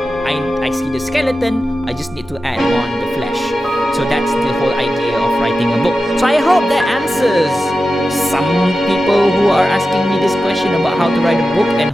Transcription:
Already playing: F2 G#4 C5 C6 D6 G#6
2.57 A#1 A#2 C#4 G#4 A#4 C#5 G#5 A#5, taiko
3.64 D#6
4.17 taiko
6.78 F#1 F#2 C#4 F#4 A#4 C#5 F#5 A#5 G#6
11.00 A#1 A#2 C#4 G#4 A#4 C#5 G#5, taiko

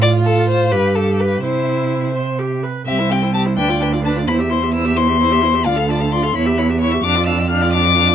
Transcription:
Already playing: A2 F5
0.01 F4 D5
0.26 A4
0.49 C5
0.71 G2 G4 B4
0.96 A4
1.20 B4
1.42 C3 E4 C5 E5
2.14 C5
2.39 G4
2.63 B4
2.86 C2 C4 G4 E5
2.99 E4 C5
3.10 C4 G4 G5
3.22 E4 C5
3.34 C4 G4 A5
3.46 E4 C5
3.57 D2 D4 B4 G5
3.68 F4 D5
3.80 D4 B4 G5
3.92 F4 D5
4.04 D4 B4 A5
4.15 F4 D5
4.27 E2 E4 C5 B5
4.39 G4 E5
4.50 E4 C5 C6
4.62 G4 E5
4.73 E4 C5 E6
4.85 G4 E5
4.96 E4 C5 C6
5.08 G4 E5
5.20 E4 C5
5.31 G4 E5
5.42 E4 C5
5.53 G4 E5
5.65 D2 F4 D5 F5
5.76 A4 F5
5.89 F4 D5 A5
6.00 A4 F5
6.12 F4 D5 C6
6.23 A4 F5
6.34 E2 E4 C#5 B5
6.46 G4 E5
6.57 E4 C#5 B5
6.69 G4 E5
6.81 E4 C#5 C#6
6.92 G4 E5
7.03 F2 D4 F5 D6
7.15 F4 D5
7.26 D4 F5 E6
7.38 F4 D5
7.49 D4 F5 F6
7.61 F4 D5
7.73 D4 F5 D6
7.86 F4 D5
7.96 D4 F5
8.08 F4 D5

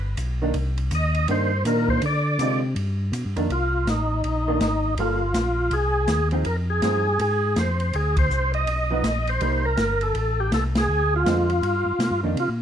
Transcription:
Already playing: G1
0.17 B1, hi-hat pedal, ride
0.42 D#3 A#3 D4
0.54 C2, ride
0.78 ride
0.91 D#2 D#5, hi-hat pedal, ride
1.15 ride
1.28 G2 D#3 A#3 D4 C5, ride
1.65 A#2 D#3 A#3 D4 A#4, hi-hat pedal, ride
1.88 C5, kick
2.02 D3, ride
2.06 D5
2.38 C3 D3 G#3 C4 F4, hi-hat pedal, ride
2.75 G2, ride
3.12 B2, hi-hat pedal, ride
3.25 G2
3.36 F2 D#3 A#3 D4, ride
3.49 C2 F4, ride
3.86 A1 D#4, snare, hi-hat pedal, ride
4.24 A#1, ride
4.48 D#3 A#3 D4
4.60 G#1, snare, hi-hat pedal, ride
4.97 G1 G3 A#3 F4 A4, ride
5.34 A#1, snare, hi-hat pedal, ride
5.71 C2 G#4, ride
6.08 D#2, snare, hi-hat pedal, ride
6.31 F3 C4 D#4 G#4, ride
6.45 F2 A#4, ride
6.70 G#4
6.82 G2 F3 C4 D#4 G#4, snare, hi-hat pedal, ride
7.19 G#2 G#4, ride
7.56 F2 C5, snare, hi-hat pedal, ride
7.80 ride
7.93 D2 G#4, ride
8.17 C5, kick, ride
8.30 C2, hi-hat pedal
8.54 D#5, ride
8.66 B1, ride
8.91 F3 B3 D#4
9.03 A#1, snare, hi-hat pedal, ride
9.27 C5, ride
9.40 C2 G3 A#3 D#4, ride
9.65 A#4
9.77 G1, snare, hi-hat pedal, ride
10.01 A4, ride
10.15 A1, ride
10.40 G4
10.51 C2 A4, snare, hi-hat pedal, ride
10.75 G#4, snare, ride
10.89 D2
11.16 F4
11.25 F2 D3 G#3 C4 F4, snare, hi-hat pedal, ride
11.50 ride
11.62 G2, ride
11.86 G2
11.99 B2, snare, hi-hat pedal, ride
12.11 G2
12.23 F2 D#3 A#3 D4
12.36 C3, ride
12.40 F4
12.49 A#2

